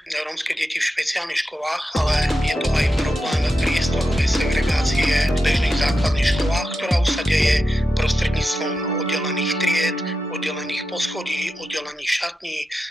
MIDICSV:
0, 0, Header, 1, 6, 480
1, 0, Start_track
1, 0, Tempo, 340909
1, 2767, Time_signature, 4, 2, 24, 8
1, 16766, End_track
2, 0, Start_track
2, 0, Title_t, "Vibraphone"
2, 0, Program_c, 0, 11
2, 2758, Note_on_c, 0, 81, 112
2, 3004, Note_on_c, 0, 78, 103
2, 3009, Note_off_c, 0, 81, 0
2, 3483, Note_on_c, 0, 76, 104
2, 3499, Note_off_c, 0, 78, 0
2, 3931, Note_off_c, 0, 76, 0
2, 3958, Note_on_c, 0, 74, 91
2, 4202, Note_on_c, 0, 76, 95
2, 4209, Note_off_c, 0, 74, 0
2, 4446, Note_on_c, 0, 78, 103
2, 4451, Note_off_c, 0, 76, 0
2, 4684, Note_on_c, 0, 74, 95
2, 4693, Note_off_c, 0, 78, 0
2, 4925, Note_on_c, 0, 76, 101
2, 4932, Note_off_c, 0, 74, 0
2, 6309, Note_off_c, 0, 76, 0
2, 6607, Note_on_c, 0, 79, 99
2, 6830, Note_off_c, 0, 79, 0
2, 6851, Note_on_c, 0, 77, 101
2, 7330, Note_on_c, 0, 75, 92
2, 7343, Note_off_c, 0, 77, 0
2, 7571, Note_on_c, 0, 77, 98
2, 7575, Note_off_c, 0, 75, 0
2, 8292, Note_on_c, 0, 74, 82
2, 8310, Note_off_c, 0, 77, 0
2, 9913, Note_off_c, 0, 74, 0
2, 16766, End_track
3, 0, Start_track
3, 0, Title_t, "Felt piano"
3, 0, Program_c, 1, 0
3, 2740, Note_on_c, 1, 60, 100
3, 2752, Note_on_c, 1, 64, 90
3, 2766, Note_on_c, 1, 67, 94
3, 2776, Note_on_c, 1, 69, 91
3, 2787, Note_on_c, 1, 74, 108
3, 3565, Note_off_c, 1, 60, 0
3, 3571, Note_off_c, 1, 64, 0
3, 3578, Note_off_c, 1, 67, 0
3, 3583, Note_off_c, 1, 69, 0
3, 3588, Note_off_c, 1, 74, 0
3, 3589, Note_on_c, 1, 60, 93
3, 3593, Note_on_c, 1, 64, 86
3, 3601, Note_on_c, 1, 67, 82
3, 3606, Note_on_c, 1, 69, 84
3, 3613, Note_on_c, 1, 74, 100
3, 3929, Note_off_c, 1, 60, 0
3, 3931, Note_off_c, 1, 64, 0
3, 3935, Note_off_c, 1, 67, 0
3, 3937, Note_off_c, 1, 69, 0
3, 3940, Note_off_c, 1, 74, 0
3, 3950, Note_on_c, 1, 60, 93
3, 3957, Note_on_c, 1, 64, 86
3, 3961, Note_on_c, 1, 67, 85
3, 3966, Note_on_c, 1, 69, 86
3, 3975, Note_on_c, 1, 76, 99
3, 4290, Note_off_c, 1, 60, 0
3, 4293, Note_off_c, 1, 64, 0
3, 4295, Note_off_c, 1, 67, 0
3, 4298, Note_off_c, 1, 69, 0
3, 4302, Note_off_c, 1, 76, 0
3, 4313, Note_on_c, 1, 60, 81
3, 4320, Note_on_c, 1, 64, 78
3, 4325, Note_on_c, 1, 67, 76
3, 4333, Note_on_c, 1, 69, 71
3, 4337, Note_on_c, 1, 72, 90
3, 4408, Note_off_c, 1, 60, 0
3, 4411, Note_off_c, 1, 64, 0
3, 4414, Note_off_c, 1, 67, 0
3, 4417, Note_off_c, 1, 69, 0
3, 4420, Note_off_c, 1, 72, 0
3, 4663, Note_on_c, 1, 59, 92
3, 4675, Note_on_c, 1, 64, 85
3, 4685, Note_on_c, 1, 66, 85
3, 4696, Note_on_c, 1, 69, 86
3, 4708, Note_on_c, 1, 74, 104
3, 5480, Note_off_c, 1, 59, 0
3, 5491, Note_off_c, 1, 64, 0
3, 5497, Note_off_c, 1, 66, 0
3, 5501, Note_on_c, 1, 59, 84
3, 5503, Note_off_c, 1, 69, 0
3, 5509, Note_off_c, 1, 74, 0
3, 5512, Note_on_c, 1, 64, 78
3, 5525, Note_on_c, 1, 66, 83
3, 5536, Note_on_c, 1, 69, 82
3, 5548, Note_on_c, 1, 74, 95
3, 6205, Note_off_c, 1, 59, 0
3, 6211, Note_off_c, 1, 64, 0
3, 6217, Note_off_c, 1, 66, 0
3, 6222, Note_off_c, 1, 69, 0
3, 6228, Note_off_c, 1, 74, 0
3, 6233, Note_on_c, 1, 59, 84
3, 6237, Note_on_c, 1, 64, 78
3, 6243, Note_on_c, 1, 66, 77
3, 6250, Note_on_c, 1, 69, 77
3, 6255, Note_on_c, 1, 74, 92
3, 6571, Note_off_c, 1, 59, 0
3, 6573, Note_off_c, 1, 64, 0
3, 6576, Note_off_c, 1, 66, 0
3, 6579, Note_off_c, 1, 69, 0
3, 6579, Note_on_c, 1, 60, 101
3, 6582, Note_off_c, 1, 74, 0
3, 6590, Note_on_c, 1, 65, 97
3, 6602, Note_on_c, 1, 67, 90
3, 6614, Note_on_c, 1, 70, 93
3, 6628, Note_on_c, 1, 75, 114
3, 7404, Note_off_c, 1, 60, 0
3, 7410, Note_off_c, 1, 65, 0
3, 7416, Note_off_c, 1, 67, 0
3, 7422, Note_off_c, 1, 70, 0
3, 7429, Note_off_c, 1, 75, 0
3, 7436, Note_on_c, 1, 60, 94
3, 7441, Note_on_c, 1, 65, 86
3, 7446, Note_on_c, 1, 67, 84
3, 7453, Note_on_c, 1, 70, 87
3, 7459, Note_on_c, 1, 75, 98
3, 7772, Note_off_c, 1, 60, 0
3, 7774, Note_off_c, 1, 65, 0
3, 7777, Note_off_c, 1, 67, 0
3, 7781, Note_off_c, 1, 70, 0
3, 7784, Note_off_c, 1, 75, 0
3, 7794, Note_on_c, 1, 60, 95
3, 7801, Note_on_c, 1, 65, 87
3, 7805, Note_on_c, 1, 67, 84
3, 7812, Note_on_c, 1, 70, 85
3, 7820, Note_on_c, 1, 77, 105
3, 8132, Note_off_c, 1, 60, 0
3, 8135, Note_off_c, 1, 65, 0
3, 8137, Note_off_c, 1, 67, 0
3, 8141, Note_off_c, 1, 70, 0
3, 8145, Note_off_c, 1, 77, 0
3, 8153, Note_on_c, 1, 60, 86
3, 8160, Note_on_c, 1, 65, 77
3, 8167, Note_on_c, 1, 67, 75
3, 8171, Note_on_c, 1, 70, 76
3, 8177, Note_on_c, 1, 74, 89
3, 8248, Note_off_c, 1, 60, 0
3, 8251, Note_off_c, 1, 65, 0
3, 8255, Note_off_c, 1, 67, 0
3, 8257, Note_off_c, 1, 70, 0
3, 8259, Note_off_c, 1, 74, 0
3, 10412, Note_on_c, 1, 66, 91
3, 10447, Note_on_c, 1, 69, 78
3, 10481, Note_on_c, 1, 74, 101
3, 14849, Note_off_c, 1, 66, 0
3, 14884, Note_off_c, 1, 69, 0
3, 14918, Note_off_c, 1, 74, 0
3, 16766, End_track
4, 0, Start_track
4, 0, Title_t, "Ambient pad"
4, 0, Program_c, 2, 92
4, 2759, Note_on_c, 2, 60, 73
4, 2760, Note_on_c, 2, 52, 78
4, 2760, Note_on_c, 2, 67, 88
4, 4663, Note_off_c, 2, 60, 0
4, 4664, Note_off_c, 2, 52, 0
4, 4664, Note_off_c, 2, 67, 0
4, 4678, Note_on_c, 2, 62, 70
4, 4678, Note_on_c, 2, 69, 84
4, 4679, Note_on_c, 2, 54, 80
4, 6583, Note_off_c, 2, 62, 0
4, 6583, Note_off_c, 2, 69, 0
4, 6584, Note_off_c, 2, 54, 0
4, 6604, Note_on_c, 2, 55, 79
4, 6606, Note_on_c, 2, 70, 86
4, 6607, Note_on_c, 2, 63, 74
4, 8506, Note_off_c, 2, 55, 0
4, 8507, Note_off_c, 2, 63, 0
4, 8507, Note_off_c, 2, 70, 0
4, 10450, Note_on_c, 2, 54, 84
4, 10452, Note_on_c, 2, 62, 71
4, 10452, Note_on_c, 2, 69, 92
4, 14887, Note_off_c, 2, 54, 0
4, 14889, Note_off_c, 2, 62, 0
4, 14889, Note_off_c, 2, 69, 0
4, 16766, End_track
5, 0, Start_track
5, 0, Title_t, "Analog synth bass"
5, 0, Program_c, 3, 38
5, 2764, Note_on_c, 3, 26, 96
5, 3466, Note_off_c, 3, 26, 0
5, 3724, Note_on_c, 3, 26, 83
5, 4426, Note_off_c, 3, 26, 0
5, 4684, Note_on_c, 3, 28, 99
5, 5027, Note_off_c, 3, 28, 0
5, 5047, Note_on_c, 3, 28, 88
5, 5884, Note_on_c, 3, 26, 105
5, 5905, Note_off_c, 3, 28, 0
5, 6586, Note_off_c, 3, 26, 0
5, 6604, Note_on_c, 3, 29, 107
5, 8266, Note_off_c, 3, 29, 0
5, 8287, Note_on_c, 3, 34, 96
5, 8503, Note_off_c, 3, 34, 0
5, 8527, Note_on_c, 3, 31, 105
5, 9227, Note_off_c, 3, 31, 0
5, 10208, Note_on_c, 3, 31, 97
5, 10423, Note_off_c, 3, 31, 0
5, 10448, Note_on_c, 3, 26, 102
5, 11830, Note_off_c, 3, 26, 0
5, 16766, End_track
6, 0, Start_track
6, 0, Title_t, "Drums"
6, 2761, Note_on_c, 9, 42, 97
6, 2764, Note_on_c, 9, 36, 114
6, 2765, Note_off_c, 9, 42, 0
6, 2765, Note_on_c, 9, 42, 101
6, 2765, Note_on_c, 9, 54, 51
6, 2898, Note_on_c, 9, 38, 45
6, 2905, Note_off_c, 9, 36, 0
6, 2906, Note_off_c, 9, 42, 0
6, 2906, Note_off_c, 9, 54, 0
6, 2993, Note_on_c, 9, 42, 72
6, 3006, Note_off_c, 9, 42, 0
6, 3006, Note_on_c, 9, 42, 70
6, 3006, Note_on_c, 9, 54, 28
6, 3038, Note_off_c, 9, 38, 0
6, 3125, Note_off_c, 9, 54, 0
6, 3125, Note_on_c, 9, 54, 65
6, 3146, Note_off_c, 9, 42, 0
6, 3234, Note_on_c, 9, 42, 91
6, 3244, Note_off_c, 9, 42, 0
6, 3244, Note_off_c, 9, 54, 0
6, 3244, Note_on_c, 9, 38, 123
6, 3244, Note_on_c, 9, 42, 96
6, 3244, Note_on_c, 9, 54, 51
6, 3249, Note_off_c, 9, 38, 0
6, 3249, Note_on_c, 9, 38, 100
6, 3367, Note_off_c, 9, 38, 0
6, 3367, Note_on_c, 9, 38, 40
6, 3384, Note_off_c, 9, 42, 0
6, 3384, Note_off_c, 9, 54, 0
6, 3485, Note_on_c, 9, 42, 65
6, 3486, Note_off_c, 9, 42, 0
6, 3486, Note_on_c, 9, 42, 70
6, 3486, Note_on_c, 9, 54, 29
6, 3508, Note_off_c, 9, 38, 0
6, 3626, Note_off_c, 9, 42, 0
6, 3626, Note_off_c, 9, 54, 0
6, 3720, Note_on_c, 9, 42, 84
6, 3726, Note_off_c, 9, 42, 0
6, 3726, Note_on_c, 9, 42, 94
6, 3726, Note_on_c, 9, 54, 51
6, 3848, Note_on_c, 9, 38, 48
6, 3866, Note_off_c, 9, 42, 0
6, 3866, Note_off_c, 9, 54, 0
6, 3963, Note_on_c, 9, 42, 63
6, 3964, Note_on_c, 9, 36, 113
6, 3965, Note_off_c, 9, 42, 0
6, 3965, Note_on_c, 9, 42, 68
6, 3965, Note_on_c, 9, 54, 28
6, 3966, Note_off_c, 9, 38, 0
6, 3966, Note_on_c, 9, 38, 45
6, 4089, Note_off_c, 9, 38, 0
6, 4089, Note_on_c, 9, 38, 47
6, 4105, Note_off_c, 9, 36, 0
6, 4106, Note_off_c, 9, 42, 0
6, 4106, Note_off_c, 9, 54, 0
6, 4201, Note_on_c, 9, 42, 84
6, 4205, Note_off_c, 9, 38, 0
6, 4205, Note_off_c, 9, 42, 0
6, 4205, Note_on_c, 9, 38, 116
6, 4205, Note_on_c, 9, 42, 99
6, 4205, Note_on_c, 9, 54, 54
6, 4206, Note_off_c, 9, 38, 0
6, 4206, Note_on_c, 9, 38, 109
6, 4346, Note_off_c, 9, 42, 0
6, 4346, Note_off_c, 9, 54, 0
6, 4347, Note_off_c, 9, 38, 0
6, 4445, Note_on_c, 9, 42, 66
6, 4445, Note_on_c, 9, 54, 27
6, 4447, Note_off_c, 9, 42, 0
6, 4447, Note_on_c, 9, 42, 66
6, 4570, Note_on_c, 9, 38, 44
6, 4586, Note_off_c, 9, 54, 0
6, 4588, Note_off_c, 9, 42, 0
6, 4683, Note_on_c, 9, 42, 92
6, 4684, Note_off_c, 9, 42, 0
6, 4684, Note_on_c, 9, 42, 95
6, 4684, Note_on_c, 9, 54, 49
6, 4685, Note_on_c, 9, 36, 117
6, 4711, Note_off_c, 9, 38, 0
6, 4798, Note_on_c, 9, 38, 52
6, 4825, Note_off_c, 9, 36, 0
6, 4825, Note_off_c, 9, 42, 0
6, 4825, Note_off_c, 9, 54, 0
6, 4924, Note_on_c, 9, 36, 62
6, 4924, Note_on_c, 9, 42, 69
6, 4924, Note_on_c, 9, 54, 29
6, 4929, Note_off_c, 9, 42, 0
6, 4929, Note_on_c, 9, 42, 65
6, 4939, Note_off_c, 9, 38, 0
6, 5044, Note_off_c, 9, 54, 0
6, 5044, Note_on_c, 9, 54, 64
6, 5050, Note_on_c, 9, 38, 42
6, 5065, Note_off_c, 9, 36, 0
6, 5070, Note_off_c, 9, 42, 0
6, 5164, Note_off_c, 9, 38, 0
6, 5164, Note_off_c, 9, 54, 0
6, 5164, Note_on_c, 9, 38, 127
6, 5164, Note_on_c, 9, 42, 98
6, 5164, Note_on_c, 9, 54, 49
6, 5166, Note_off_c, 9, 38, 0
6, 5166, Note_on_c, 9, 38, 119
6, 5168, Note_off_c, 9, 42, 0
6, 5168, Note_on_c, 9, 42, 95
6, 5304, Note_off_c, 9, 54, 0
6, 5307, Note_off_c, 9, 38, 0
6, 5309, Note_off_c, 9, 42, 0
6, 5402, Note_on_c, 9, 42, 75
6, 5405, Note_off_c, 9, 42, 0
6, 5405, Note_on_c, 9, 42, 74
6, 5405, Note_on_c, 9, 54, 29
6, 5546, Note_off_c, 9, 42, 0
6, 5546, Note_off_c, 9, 54, 0
6, 5640, Note_on_c, 9, 42, 86
6, 5646, Note_off_c, 9, 42, 0
6, 5646, Note_on_c, 9, 42, 95
6, 5646, Note_on_c, 9, 54, 49
6, 5774, Note_on_c, 9, 38, 58
6, 5787, Note_off_c, 9, 42, 0
6, 5787, Note_off_c, 9, 54, 0
6, 5884, Note_on_c, 9, 36, 117
6, 5884, Note_on_c, 9, 42, 67
6, 5884, Note_on_c, 9, 54, 28
6, 5892, Note_off_c, 9, 42, 0
6, 5892, Note_on_c, 9, 42, 72
6, 5901, Note_off_c, 9, 38, 0
6, 5901, Note_on_c, 9, 38, 42
6, 6025, Note_off_c, 9, 36, 0
6, 6025, Note_off_c, 9, 54, 0
6, 6033, Note_off_c, 9, 42, 0
6, 6041, Note_off_c, 9, 38, 0
6, 6124, Note_on_c, 9, 38, 125
6, 6124, Note_on_c, 9, 42, 97
6, 6124, Note_on_c, 9, 54, 53
6, 6128, Note_off_c, 9, 42, 0
6, 6128, Note_on_c, 9, 42, 85
6, 6130, Note_off_c, 9, 38, 0
6, 6130, Note_on_c, 9, 38, 113
6, 6246, Note_off_c, 9, 38, 0
6, 6246, Note_on_c, 9, 38, 38
6, 6265, Note_off_c, 9, 54, 0
6, 6269, Note_off_c, 9, 42, 0
6, 6366, Note_on_c, 9, 42, 66
6, 6366, Note_on_c, 9, 54, 27
6, 6371, Note_off_c, 9, 42, 0
6, 6371, Note_on_c, 9, 42, 68
6, 6387, Note_off_c, 9, 38, 0
6, 6490, Note_on_c, 9, 38, 49
6, 6507, Note_off_c, 9, 54, 0
6, 6512, Note_off_c, 9, 42, 0
6, 6600, Note_on_c, 9, 42, 82
6, 6604, Note_on_c, 9, 36, 127
6, 6606, Note_off_c, 9, 42, 0
6, 6606, Note_on_c, 9, 42, 90
6, 6606, Note_on_c, 9, 54, 49
6, 6607, Note_on_c, 9, 62, 77
6, 6631, Note_off_c, 9, 38, 0
6, 6728, Note_on_c, 9, 38, 47
6, 6745, Note_off_c, 9, 36, 0
6, 6747, Note_off_c, 9, 42, 0
6, 6747, Note_off_c, 9, 54, 0
6, 6748, Note_off_c, 9, 62, 0
6, 6842, Note_on_c, 9, 63, 96
6, 6846, Note_on_c, 9, 42, 71
6, 6846, Note_on_c, 9, 54, 29
6, 6848, Note_off_c, 9, 42, 0
6, 6848, Note_on_c, 9, 42, 64
6, 6869, Note_off_c, 9, 38, 0
6, 6963, Note_on_c, 9, 62, 51
6, 6967, Note_off_c, 9, 54, 0
6, 6967, Note_on_c, 9, 54, 59
6, 6983, Note_off_c, 9, 63, 0
6, 6989, Note_off_c, 9, 42, 0
6, 7084, Note_on_c, 9, 42, 91
6, 7086, Note_off_c, 9, 42, 0
6, 7086, Note_off_c, 9, 54, 0
6, 7086, Note_on_c, 9, 38, 126
6, 7086, Note_on_c, 9, 42, 91
6, 7086, Note_on_c, 9, 54, 48
6, 7087, Note_off_c, 9, 38, 0
6, 7087, Note_on_c, 9, 38, 115
6, 7104, Note_off_c, 9, 62, 0
6, 7219, Note_off_c, 9, 38, 0
6, 7219, Note_on_c, 9, 38, 46
6, 7227, Note_off_c, 9, 42, 0
6, 7227, Note_off_c, 9, 54, 0
6, 7327, Note_on_c, 9, 42, 71
6, 7329, Note_off_c, 9, 42, 0
6, 7329, Note_on_c, 9, 42, 70
6, 7329, Note_on_c, 9, 54, 29
6, 7360, Note_off_c, 9, 38, 0
6, 7441, Note_on_c, 9, 62, 88
6, 7453, Note_on_c, 9, 63, 62
6, 7470, Note_off_c, 9, 42, 0
6, 7470, Note_off_c, 9, 54, 0
6, 7558, Note_on_c, 9, 42, 82
6, 7567, Note_off_c, 9, 42, 0
6, 7567, Note_on_c, 9, 42, 96
6, 7567, Note_on_c, 9, 54, 47
6, 7582, Note_off_c, 9, 62, 0
6, 7593, Note_off_c, 9, 63, 0
6, 7689, Note_on_c, 9, 38, 54
6, 7708, Note_off_c, 9, 42, 0
6, 7708, Note_off_c, 9, 54, 0
6, 7799, Note_on_c, 9, 62, 55
6, 7803, Note_on_c, 9, 63, 102
6, 7805, Note_off_c, 9, 38, 0
6, 7805, Note_on_c, 9, 36, 118
6, 7805, Note_on_c, 9, 38, 51
6, 7805, Note_on_c, 9, 42, 64
6, 7807, Note_off_c, 9, 42, 0
6, 7807, Note_on_c, 9, 42, 68
6, 7807, Note_on_c, 9, 54, 26
6, 7934, Note_off_c, 9, 38, 0
6, 7934, Note_on_c, 9, 38, 52
6, 7940, Note_off_c, 9, 62, 0
6, 7944, Note_off_c, 9, 63, 0
6, 7945, Note_off_c, 9, 36, 0
6, 7948, Note_off_c, 9, 42, 0
6, 7948, Note_off_c, 9, 54, 0
6, 8042, Note_off_c, 9, 38, 0
6, 8042, Note_on_c, 9, 38, 123
6, 8050, Note_off_c, 9, 38, 0
6, 8050, Note_on_c, 9, 38, 127
6, 8050, Note_on_c, 9, 42, 87
6, 8050, Note_on_c, 9, 54, 50
6, 8190, Note_off_c, 9, 38, 0
6, 8190, Note_off_c, 9, 54, 0
6, 8191, Note_off_c, 9, 42, 0
6, 8288, Note_on_c, 9, 62, 83
6, 8290, Note_on_c, 9, 42, 69
6, 8290, Note_on_c, 9, 54, 27
6, 8292, Note_off_c, 9, 42, 0
6, 8292, Note_on_c, 9, 42, 73
6, 8397, Note_on_c, 9, 63, 96
6, 8403, Note_on_c, 9, 38, 44
6, 8428, Note_off_c, 9, 62, 0
6, 8430, Note_off_c, 9, 54, 0
6, 8433, Note_off_c, 9, 42, 0
6, 8526, Note_on_c, 9, 36, 119
6, 8529, Note_on_c, 9, 42, 91
6, 8529, Note_on_c, 9, 54, 49
6, 8538, Note_off_c, 9, 63, 0
6, 8543, Note_off_c, 9, 38, 0
6, 8667, Note_off_c, 9, 36, 0
6, 8670, Note_off_c, 9, 42, 0
6, 8670, Note_off_c, 9, 54, 0
6, 8766, Note_on_c, 9, 36, 66
6, 8767, Note_on_c, 9, 42, 68
6, 8767, Note_on_c, 9, 54, 27
6, 8887, Note_off_c, 9, 54, 0
6, 8887, Note_on_c, 9, 54, 57
6, 8907, Note_off_c, 9, 36, 0
6, 8908, Note_off_c, 9, 42, 0
6, 9007, Note_off_c, 9, 54, 0
6, 9007, Note_on_c, 9, 38, 124
6, 9007, Note_on_c, 9, 42, 89
6, 9007, Note_on_c, 9, 54, 46
6, 9148, Note_off_c, 9, 38, 0
6, 9148, Note_off_c, 9, 42, 0
6, 9148, Note_off_c, 9, 54, 0
6, 9247, Note_on_c, 9, 42, 69
6, 9247, Note_on_c, 9, 54, 27
6, 9388, Note_off_c, 9, 42, 0
6, 9388, Note_off_c, 9, 54, 0
6, 9488, Note_on_c, 9, 42, 90
6, 9488, Note_on_c, 9, 54, 49
6, 9628, Note_off_c, 9, 42, 0
6, 9628, Note_off_c, 9, 54, 0
6, 9727, Note_on_c, 9, 36, 117
6, 9729, Note_on_c, 9, 42, 67
6, 9729, Note_on_c, 9, 54, 25
6, 9868, Note_off_c, 9, 36, 0
6, 9870, Note_off_c, 9, 42, 0
6, 9870, Note_off_c, 9, 54, 0
6, 9969, Note_on_c, 9, 38, 127
6, 9969, Note_on_c, 9, 42, 96
6, 9969, Note_on_c, 9, 54, 48
6, 10110, Note_off_c, 9, 38, 0
6, 10110, Note_off_c, 9, 42, 0
6, 10110, Note_off_c, 9, 54, 0
6, 10210, Note_on_c, 9, 42, 65
6, 10210, Note_on_c, 9, 54, 26
6, 10351, Note_off_c, 9, 42, 0
6, 10351, Note_off_c, 9, 54, 0
6, 10447, Note_on_c, 9, 36, 100
6, 10588, Note_off_c, 9, 36, 0
6, 16766, End_track
0, 0, End_of_file